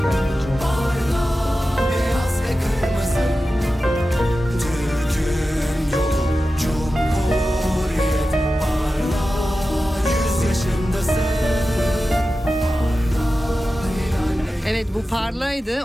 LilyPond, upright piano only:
\new Staff \with { instrumentName = "Upright piano" } { \clef bass \time 6/8 \key ees \minor \tempo 4. = 58 ges,8 des8 bes8 f'8 des'8 bes8 | f,8 c8 f8 c'8 a8 f8 | bes,8 f8 d'8 f'8 d'8 f'8 | ees,8 bes,8 ees8 bes8 ges8 ees8 |
aes,8 ees8 ces'8 aes'8 ees'8 ces'8 | bes,8 f8 ees'8 bes,8 f8 d'8 | ees,8 bes,8 ees8 bes8 ges8 ees8 | }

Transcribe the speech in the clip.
Parla beyaz ve kırmızım. Türk'ün yolu Cumhuriyet. Parla yüz yaşındasın Evet bu parlaydı.